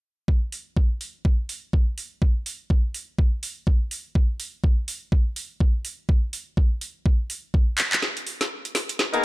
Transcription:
0.28 kick
0.52 open hi-hat
0.77 kick
1.01 open hi-hat
1.25 kick
1.49 open hi-hat
1.73 kick
1.98 open hi-hat
2.22 kick
2.46 open hi-hat
2.70 kick
2.94 open hi-hat
3.19 kick
3.43 open hi-hat
3.67 kick
3.91 open hi-hat
4.15 kick
4.40 open hi-hat
4.64 kick
4.88 open hi-hat
5.12 kick
5.36 open hi-hat
5.60 kick
5.85 open hi-hat
6.09 kick
6.33 open hi-hat
6.57 kick
6.81 open hi-hat
7.06 kick
7.30 open hi-hat
7.54 kick
7.78 clap, open hi-hat
7.93 clap
8.02 snare
8.17 closed hi-hat
8.27 open hi-hat
8.41 snare, closed hi-hat
8.65 closed hi-hat
8.75 snare, open hi-hat
8.89 closed hi-hat
8.99 snare
9.13 A#3 B3 D#4 G#4 A#4, closed hi-hat

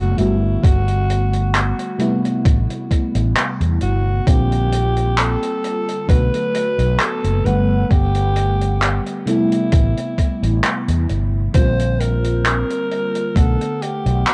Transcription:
Already playing: F#1 D3 F#3 A3 B3 F#4
0.17 G1 D3 G3 A3 B3 E4 F#4, closed hi-hat
0.63 G1 F#4, kick, closed hi-hat
0.88 closed hi-hat
1.10 closed hi-hat
1.33 closed hi-hat
1.54 clap, closed hi-hat
1.79 closed hi-hat
1.98 C3 G3 A3 B3 E4, closed hi-hat
2.25 closed hi-hat
2.45 A1, kick, closed hi-hat
2.70 closed hi-hat
2.91 kick, closed hi-hat
3.15 A1, closed hi-hat
3.37 clap, closed hi-hat
3.61 E2, closed hi-hat
3.81 G1 F#4, closed hi-hat
4.25 A#1 D3 G3 A#3 C4 F4 G4, kick, closed hi-hat
4.52 closed hi-hat
4.72 closed hi-hat
4.97 closed hi-hat
5.18 A4, clap, closed hi-hat
5.43 closed hi-hat
5.64 closed hi-hat
5.89 closed hi-hat
6.07 B1 D3 F#3 A3 B3 F#4 B4, kick, closed hi-hat
6.34 closed hi-hat
6.55 closed hi-hat
6.79 B1, closed hi-hat
7.00 A4, clap, closed hi-hat
7.24 F#1, closed hi-hat
7.44 G1 D3 G3 A3 B3 B4 F#5, closed hi-hat
7.90 G1 G4, kick, closed hi-hat
8.15 closed hi-hat
8.36 closed hi-hat
8.61 closed hi-hat
8.82 clap, closed hi-hat
9.06 closed hi-hat
9.26 C3 G3 A3 B3 E4, closed hi-hat
9.52 closed hi-hat
9.72 A1, kick, closed hi-hat
9.97 closed hi-hat
10.18 kick, closed hi-hat
10.43 A1, closed hi-hat
10.63 clap, closed hi-hat
10.88 E2, closed hi-hat
11.09 G1, closed hi-hat
11.53 A#1 D3 G3 A#3 C4 F4 C5, kick, closed hi-hat
11.79 closed hi-hat
12.00 A#4, closed hi-hat
12.24 closed hi-hat
12.45 A#4, clap, closed hi-hat
12.70 closed hi-hat
12.91 closed hi-hat
13.15 closed hi-hat
13.35 B1 D3 A3 B3 A4 F#5, kick, closed hi-hat
13.61 closed hi-hat
13.82 G4, closed hi-hat
14.06 B1, closed hi-hat
14.27 F#4, clap, closed hi-hat

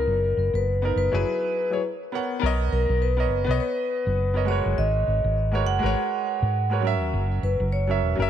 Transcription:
Already playing: B3 D#4 A#4
0.07 F#1
0.37 F#1
0.53 F#1 B4
0.82 B3 D#4 A#4
0.96 F#1 B4
1.12 F#1 F#3 E4 G#4 B4
1.70 F#3 E4 G#4 C#5
2.12 B3 A#4 C#5 F#5
2.39 B1 B3 A#4
2.44 C#5 D#5
2.72 B1 A#4
2.89 B1
3.02 B4
3.17 B3 A#4 C#5 D#5
3.31 F#1
3.44 B1 B3 B4
3.49 C#5 D#5
3.54 C#5
3.60 B4
4.07 F#1
4.34 B3 A#4 C#5 D#5
4.45 G#3 F#4 A#4 C#5
4.50 B4 C#5
4.66 F#1
4.78 G#1 D#5
5.07 G#1
5.24 G#1
5.52 G#3 F#4 A#4 B4 C#5
5.66 F#1 F#5
5.79 G#3 F#4 A#4
5.84 G#1 B4 C#5
6.42 G#2
6.70 G#3 F#4 A#4 B4 C#5
6.80 F#3 C#4
6.85 A#4 E5
7.01 D#2
7.13 F#1
7.43 F#1 B4
7.60 F#1
7.72 C#5
7.87 F#3 C#4 A#4 E5
8.02 E1
8.15 F#1 F#3 C#4
8.20 A#4 E5

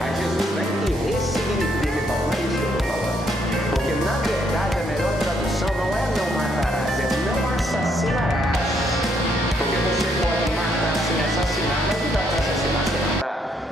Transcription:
Already playing: E2 C3 E3 G3 C4 E4 G4
0.15 G3, open hi-hat
0.38 G2 E4, snare, open hi-hat
0.63 C4, open hi-hat
0.86 F1 F2, kick, open hi-hat
1.11 F1 A3, open hi-hat
1.34 F1 F4, snare, open hi-hat
1.59 F1 C4 A4, open hi-hat
1.83 F1 F3 A4, kick, open hi-hat
2.06 F1 A3, open hi-hat
2.30 C2 F4 C5, snare, open hi-hat
2.54 C4 C5, open hi-hat
2.79 A#1 A#2 A#4, kick, open hi-hat
3.01 A#1 A#3, open hi-hat
3.26 A#1 F4, snare, open hi-hat
3.51 A#1 C#4 C5, open hi-hat
3.76 C#2 F3 C#5, kick, open hi-hat
4.00 A#3, open hi-hat
4.23 G1 F4 A#4, snare, open hi-hat
4.47 C#4, open hi-hat
4.71 G#1 G#2 C5, kick, open hi-hat
4.96 G#1 C4 C5, open hi-hat
5.19 G#4, snare, open hi-hat
5.44 G#1 D#4, open hi-hat
5.66 G#1 G#3 D#5, kick, open hi-hat
5.91 G#1 C4, open hi-hat
6.15 D2 G#4 D#5, snare, open hi-hat
6.39 D#4, open hi-hat
6.62 C2 C3 C5, kick, open hi-hat
6.86 C2 C4 D5, open hi-hat
7.10 C2 G4, snare, open hi-hat
7.34 C2 E4 C5, open hi-hat
7.58 E2 G3 E5, kick, snare
7.83 C4, high tom
8.06 A1 D4 G4 D5, mid tom
8.18 mid tom
8.29 E4, floor tom
8.44 floor tom
8.54 A#1 A#2 F3 A#3 C#4 C#5, kick, crash
8.79 A#1 A#2 F3 A#3
8.92 C5
9.01 A#1 A#2 F3 A#3 C4 C5, snare, open hi-hat
9.26 A#1 A#2 F3 A#3
9.50 A#1 A#2 F3 A#3 C#4, kick, open hi-hat
9.54 A#4
9.74 A#1 A#2 F3 A#3
9.98 C#2 A#2 F3 A#3 C#4 A#4, snare, open hi-hat
10.22 A#1 A#2 F3 A#3 F4, kick
10.45 A1 A2 E3 A3 A4, kick, open hi-hat
10.69 A2 E3 A3 C#4
10.74 C#5
10.94 A1 A2 E3 A3 C#4, snare, open hi-hat
11.17 A1 A2 E3 A3 E4 E5
11.42 A1 A2 E3 A3 C#4, kick, open hi-hat
11.65 G1 A2 E3 A3
11.70 D5
11.89 A1 A2 E3 A3 C#4 E4 E5, snare, open hi-hat
12.12 G1 A2 E3 A3 E4, kick
12.29 snare
12.38 F#1 F#2 C#3 F#3 C#4 C#5, kick, open hi-hat
12.62 F#1 F#2 C#3 F#3
12.86 F#1 F#2 C#3 F#3 C4 C5, snare, open hi-hat
13.08 F#1 F#2 C#3 F#3

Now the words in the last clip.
Aí Jesus vem e ressignifica e fala, não é isso que eu estou falando. Porque na verdade a melhor tradução não é não matarás, é não assassinarás. Porque você pode matar sem assassinar, mas não dá para assassinar sem matar.